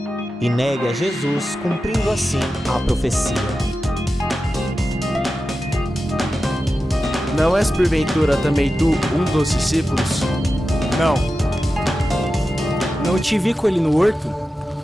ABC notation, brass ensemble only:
X:1
M:4/4
L:1/16
Q:"Swing 16ths" 1/4=127
K:Fm
V:1 name="Brass ensemble"
[A,FGe] z2 [A,FGe] z2 [A,FGc] z4 [A,FGe]2 [A,FGe]2 z | [A,FGe] z2 [A,FGe] z2 [A,FGc] z3 [A,FGe]3 [A,FGe] z2 | [A,FGe] z2 [A,FGe] z2 [A,FGc] z3 [A,FGe]3 [A,FGe] z2 | [A,FGe] z2 [A,FGe] z2 [A,FGc] z3 [A,FGe]3 [A,FGe] z2 |
[A,FGe] z2 [A,FGe] z2 [A,FGc] z4 [A,FGe]2 [A,FGe]2 z | [A,FGe] z2 [A,FGe] z2 [A,FGc] z3 [A,FGe]3 [A,FGe] z2 | [A,FGe] z2 [A,FGe] z2 [A,FGc] z3 [A,FGe]3 [A,FGe] z2 |]